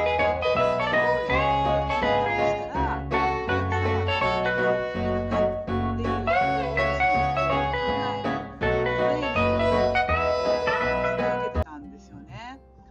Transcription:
Already playing: E2
0.05 G#4 B4
0.19 E3 G#3 B3 D#4 G#4 C#5
0.42 B4 D#5
0.55 B1 E3 G#3 B3 D#4 G#4 B4 E5
0.80 A4 C#5
0.87 A4 D5
0.92 E3 G#3 B3 D#4 G#4 B4 D#5
1.28 C#2 C#3 G#3 B3 F4 G#4 C#5
1.64 C#3 G#3 B3 F4 G#4
1.89 A4 C#5
2.01 G#1 C#3 G#3 B3 F4 G#4 B4
2.26 F4 G#4
2.38 C#3 G#3 B3 F4 G#4
2.74 C#2 C#3 E3 A3 C#4 F#4
3.11 C#3 E3 A3 C#4 F#4 A4
3.47 F#2 C#3 E3 A3 C#4 F#4 B4
3.72 F#4 A4
3.84 C#3 E3 A3 C#4 F#4
4.08 A4 C#5
4.20 B1 B2 F#3 A3 D#4 F#4 A4 C#5
4.44 F#4 B4
4.57 B2 F#3 A3 D#4 F#4
4.94 F#1 B2 F#3 A3 D#4 F#4
5.31 B2 F#3 A3 D#4 F#4
5.67 F#1 C#3 E3 A3 C#4 F#4
6.04 C#3 E3 A3 C#4 F#4
6.27 C#5 F#5
6.40 C#2 C#3 E3 A3 C#4 F#4
6.77 C#3 E3 A3 C#4 F#4 C#5 E5
6.99 C#5 F#5
7.14 C#2 C#3 E3 B3 C#4 G#4
7.36 C#5 E5
7.50 C#3 E3 B3 C#4 G#4 C#5
7.74 G#4 B4
7.87 G#1 C#3 E3 B3 C#4 G#4
8.24 C#3 E3 B3 C#4 G#4
8.61 B1 B2 F#3 A3 D#4 F#4 A4
8.86 F#4 B4
8.98 B2 F#3 A3 D#4 F#4
9.21 A4 C#5
9.35 F#1 B2 F#3 A3 D#4 F#4 B4 D#5
9.58 B4 E5
9.72 B2 F#3 A3 D#4 F#4
9.95 D#5 F#5
10.08 E2 E3 G#3 B3 D#4 G#4 B4 E5
10.44 E3 G#3 B3 D#4 G#4
10.67 B4 E5
10.81 B1 E3 G#3 B3 D#4 G#4 B4 E5
11.04 B4 E5
11.18 E3 G#3 B3 D#4 G#4 B4
11.55 E2 E3 G#3 B3 D#4 G#4

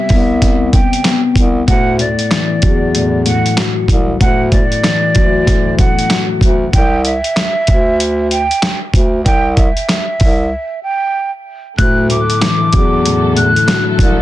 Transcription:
Already playing: C3 G3 B3 E5
0.09 C2 B3, kick, open hi-hat
0.42 C3, kick, snare, closed hi-hat
0.72 C3 G5, kick, closed hi-hat
0.93 closed hi-hat
1.05 B3, snare, clap, closed hi-hat
1.36 C2, kick, closed hi-hat
1.68 D2 A2 F#5, kick, closed hi-hat
1.99 A2 D5, closed hi-hat
2.19 closed hi-hat
2.31 E3, snare, clap, closed hi-hat
2.62 E2 F#3, kick, closed hi-hat
2.95 A2, closed hi-hat
3.25 A2 F#5, closed hi-hat
3.46 closed hi-hat
3.57 F#3, snare, clap, closed hi-hat
3.88 C2, kick, closed hi-hat
4.21 D2 A2 F#5, kick, closed hi-hat
4.52 A2 D5, kick, closed hi-hat
4.72 closed hi-hat
4.84 E3, snare, clap, closed hi-hat
5.15 D2 F#3, kick, closed hi-hat
5.46 A2, kick, snare, closed hi-hat
5.78 A2 F#5, kick, closed hi-hat
5.99 closed hi-hat
6.10 F#3, snare, clap, closed hi-hat
6.41 D2, kick, closed hi-hat
6.73 C2 G5, kick, closed hi-hat
7.05 E5, closed hi-hat
7.24 closed hi-hat
7.37 snare, clap, closed hi-hat
7.67 D2, kick, closed hi-hat
8.00 closed hi-hat
8.31 G5, closed hi-hat
8.51 closed hi-hat
8.63 snare, clap, closed hi-hat
8.94 D2, kick, closed hi-hat
9.26 C2 G5, kick, closed hi-hat
9.57 E5, kick, closed hi-hat
9.77 closed hi-hat
9.89 snare, clap, closed hi-hat
10.20 C2, kick, open hi-hat
10.83 G5
11.78 D2 A2 D3 F#3 A3 E4 A4 F#6, kick, closed hi-hat
12.09 A2 D6, closed hi-hat
12.30 closed hi-hat
12.41 E3, snare, clap, closed hi-hat
12.73 E2 F#3, kick, closed hi-hat
13.06 A2, closed hi-hat
13.36 A2 F#6, closed hi-hat
13.56 closed hi-hat
13.68 F#3, snare, clap, closed hi-hat
13.99 C2, kick, closed hi-hat

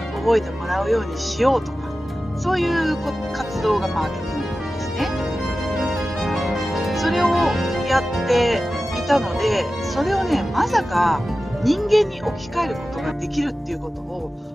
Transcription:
Already playing: C#6
0.00 F5
0.10 C2 C3 D#3 C4 D#4 G#4 G#5 C6
0.40 A#4
0.51 C#2 C#3 F3 A#3 F4 C5 A#5 C#6
0.72 C6
0.81 C#5
0.91 D#2 D#3 G3 C#4 G4 A#4 C#6 D#6
1.13 G4
1.34 G#1 G#2 D#3 C4 D#4 G4 C6 D#6
1.43 G#2
1.50 G#2
1.58 G#2
1.66 G#2
1.74 G#2 D#3 G#4 C6 D#6
1.78 G#2 G#4
1.89 G#2
1.97 G#2
2.06 G#2
2.13 G#2
2.21 G#2
2.30 G#2
2.37 G#2
2.45 G#2
2.53 G#2
2.61 G#1 G#2 G#3 C4 D#4 G#4 C5 G#5
2.72 C4 G#4
2.82 G#3 D#4 A#4 C#5 A#5
2.92 C4 G#4
3.02 G#3 D#4 C5 D#5 C6
3.12 C4 G#4
3.21 G#3 D#4 C5 D#5 C6
3.33 C4 G#4
3.41 G#3 D#4 A#4 C#5 A#5
3.52 C4 G#4
3.61 G#3 D#4 G#4 C5 G#5
3.72 C4 G#4
3.80 G3 A#3 D#4 A#4 C#5 G5 C#6
3.92 G3 C#4
4.01 A#3 D#4 C5 D#5 C6
4.11 G3 C#4
4.20 G3 A#3 D#4 A#4 C#5 A#5
4.30 G3 C#4
4.40 A#3 D#4 G#4 C5 G#5
4.50 G3 C#4
4.59 G3 A#3 D#4 G4 A#4 G5
4.69 G3 C#4
4.79 A#3 D#4 A#4 C#5 A#5
4.89 G3 C#4
4.98 C2 C3 G#3 C4 D#4 G#4 C5 G#5
5.09 G#3 C4
5.18 C4 D#4 A#4 C#5 A#5
5.29 G#3 C4
5.37 G#3 C4 D#4 C5 D#5 C6
5.48 G#3 C4
5.57 C4 D#4 C5 D#5 C6
5.68 G#3 C4
5.76 C4 D#4 A#4 C#5 A#5
5.87 G#3 C4
5.95 C4 D#4 G#4 C5 G#5
6.06 G#3 C4
6.15 G#1 G#2 G#3 C4 D#4 C5 D#5 G#5 D#6
6.26 C4 G#4
6.35 G#3 D#4 C#5 F5 C#6
6.46 C4 G#4
6.54 G#3 D#4 C5 D#5 C6
6.66 C4 G#4
6.74 G#3 D#4 A#4 C#5 A#5
6.86 C4 G#4
6.93 G#3 D#4 G#4 C5 G#5
7.05 C4 G#4
7.13 G#3 D#4 C5 D#5 C6
7.25 C4 G#4
7.33 F1 F2 G#3 C4 F4 G#4 C5 G#5
7.54 F1 F2 C4 F4 A#4 C#5 A#5
7.73 F1 F2 G#3 C4 F4 C5 F5 C6
7.93 F1 F2 C4 F4 C5 D#5 C6
8.12 F1 F2 C4 F4 A#4 C#5 A#5
8.31 F1 F2 C4 F4 G#4 C5 G#5
8.50 D#2 A3 F4 C5 D#5 C6
8.71 D#2 A3 F4 C#5 F5 C#6
8.91 D#2 A3 F4 C5 D#5 A5 D#6
9.11 D#2 A3 F4 D#5 F#5 D#6
9.31 D#2 A3 F4 C#5 F5 C#6
9.50 D#2 A3 F4 C5 D#5 C6
9.70 C#2 A#3 F4 A#4 C#5 F5 C#6
9.91 C5 D#5 C6
10.11 A#3 F4 A#4 C#5 A#5
10.32 G#4 C5 G#5
10.53 A#3 F4 G4 A#4 G5
10.74 D#4 G4 D#5
10.95 C2 C3 G#3 F4 G4 A#4 C5 G5
11.38 G#3 F4 G#4 C5 F5
11.80 C3 G3 E4 C5
11.89 C3
11.96 C3
12.04 C3
12.12 C3
12.22 G#1 F2 G#2 G#3 G#4
12.53 A#2 A#3 A#4
12.62 C2 C3 C4 C5
12.93 C#3 C#4 C#5
13.03 D#2 D#3 D#4 D#5

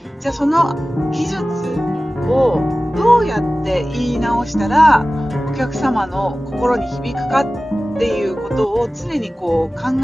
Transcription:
0.57 C#3 F4
0.96 D#3 F#4
1.37 F3 G#4
1.76 D#3 F#4
2.16 C#3 F4
2.55 D#3 F#4
2.93 F3 G#4
3.36 D#3 F#4
3.74 C#3
4.14 G#3 C#4 F4
4.54 G#2
4.94 D2 D3
5.33 C#3
5.74 G#3 C4 F#4
6.14 C#3
6.52 G#3 C4 F#4 D#5
6.77 F5
6.91 C#3
7.15 F#5
7.30 G#3 C#4 F4 F5
7.57 D#5
7.71 G#2
7.96 C#5
8.10 G#3 C#4 F4 C5
8.37 A#4
8.50 C3 C5

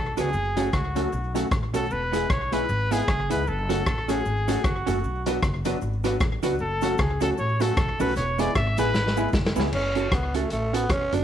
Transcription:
Already playing: B1 A4
0.17 C#2 F#3 B3 D4 F#4 G#4 B4, closed hi-hat, cabasa
0.33 F#1, cabasa
0.56 F#3 A3 C#4 F#4 A4, closed hi-hat, cabasa
0.73 C#2 F#4, kick, cross-stick, cabasa
0.95 F#3 A3 C#4 F#4 A4, closed hi-hat, cabasa
1.12 B1 C#4 F#4, muted hollow-body jazz guitar stroke, cabasa
1.34 F#3 A3 C#4 F#4 A4, closed hi-hat, cabasa
1.51 A1, kick, cross-stick, cabasa
1.74 B1 F#3 A3 C#4 F#4 A4, closed hi-hat, cabasa
1.90 E1 B4, cabasa
2.12 G#3 B3 E4 G#4, closed hi-hat, cabasa
2.30 B1 C#5, kick, cross-stick, cabasa
2.52 G#3 B3 E4 G#4 B4, closed hi-hat, cabasa
2.69 G#1 E4 G#4, muted hollow-body jazz guitar stroke, cabasa
2.91 G#3 B3 E4 G#4, closed hi-hat, cabasa
3.08 F#1, kick, cross-stick, cabasa
3.30 C#2 G#3 B3 E4 G#4 B4, closed hi-hat, cabasa
3.47 F#1 A4, cabasa
3.69 F#3 A3 C#4 F#4 A4, closed hi-hat, cabasa
3.86 A1, kick, cross-stick, cabasa
4.08 F#3 A3 C#4 F#4 G#4 A4, closed hi-hat, cabasa
4.25 G#1 C#4 F#4, muted hollow-body jazz guitar stroke, cabasa
4.48 F#3 A3 C#4 F#4 A4, closed hi-hat, cabasa
4.64 F#1 F#4, kick, cross-stick, cabasa
4.86 F#1 F#3 A3 C#4 F#4 A4, closed hi-hat, cabasa
5.04 B1, cabasa
5.26 F#3 B3 D4 F#4 B4, closed hi-hat, cabasa
5.42 F#1, kick, cross-stick, cabasa
5.65 F#3 B3 D4 F#4 B4, closed hi-hat, cabasa
5.81 G#1 D4 F#4, muted hollow-body jazz guitar stroke, cabasa
6.04 F#3 B3 D4 F#4 B4, closed hi-hat, cabasa
6.20 A1, kick, cross-stick, cabasa
6.43 C#2 F#3 B3 D4 F#4 B4, closed hi-hat, cabasa
6.59 F#1 A4, cabasa
6.81 F#3 A3 C#4 F#4 A4, closed hi-hat, cabasa
6.98 C#2 G#4, kick, cross-stick, cabasa
7.21 F#3 A3 C#4 F#4 A4, closed hi-hat, cabasa
7.38 A1 C#5, cabasa
7.60 F#3 A3 C#4 F#4 A4, closed hi-hat, cabasa
7.77 B1, kick, cross-stick, cabasa
7.99 B1 F#3 A3 C#4 F#4 A4 B4, open hi-hat, cabasa
8.16 E1 C#5, hi-hat pedal, cabasa
8.38 G#3 B3 E4 G#4 D5, closed hi-hat, cabasa
8.55 G#1 E5, kick, cross-stick, cabasa
8.78 A1 G#3 B3 E4 G#4 B4, closed hi-hat, cabasa
8.94 G#1 E4 G#4, snare, cabasa
9.07 snare
9.17 G#3 B3 E4 G#4, cabasa
9.33 F#1, kick, snare, cabasa
9.46 snare
9.56 C#2 G#3 B3 E4 G#4, snare, cabasa
9.72 F#1 C#4, crash
9.95 C#4 F#4 A4, closed hi-hat
10.12 C#2 B3, kick, cross-stick, closed hi-hat
10.34 A3 C#4 F#4 A4, closed hi-hat
10.50 A1 A3, closed hi-hat
10.73 B3 C#4 F#4 A4, closed hi-hat
10.90 E1 C#4, kick, cross-stick, closed hi-hat
11.12 F#1 C#4 D4 F#4 A4, closed hi-hat

